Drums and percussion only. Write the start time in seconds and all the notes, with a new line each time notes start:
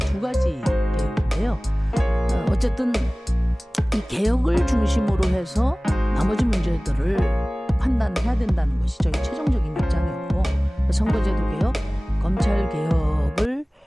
0.01 snare, closed hi-hat
0.34 closed hi-hat
0.66 kick, closed hi-hat
0.99 closed hi-hat
1.17 kick, cross-stick
1.31 snare, closed hi-hat
1.64 closed hi-hat
1.97 kick, closed hi-hat
2.29 closed hi-hat
2.47 kick
2.62 closed hi-hat
2.94 snare, closed hi-hat
3.27 closed hi-hat
3.60 closed hi-hat
3.78 kick, cross-stick
3.92 snare, closed hi-hat
4.25 closed hi-hat
4.57 kick, closed hi-hat
4.90 closed hi-hat
5.08 kick
5.23 snare, closed hi-hat
5.56 closed hi-hat
5.88 kick, closed hi-hat
6.21 closed hi-hat
6.39 kick, cross-stick
6.53 snare, closed hi-hat
6.86 closed hi-hat
7.18 kick
7.69 kick
8.16 snare
8.49 kick
9.00 kick
9.14 snare
9.47 kick
9.79 kick
10.30 kick
10.45 snare
11.10 kick
11.61 kick
11.75 snare
12.40 kick
12.91 kick
13.38 snare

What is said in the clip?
두 가지 개혁인데요. 어, 어쨌든 이 개혁을 중심으로 해서 나머지 문제들을 판단해야 된다는 것이 저희 최종적인 입장이었고 선거제도 개혁, 검찰 개혁을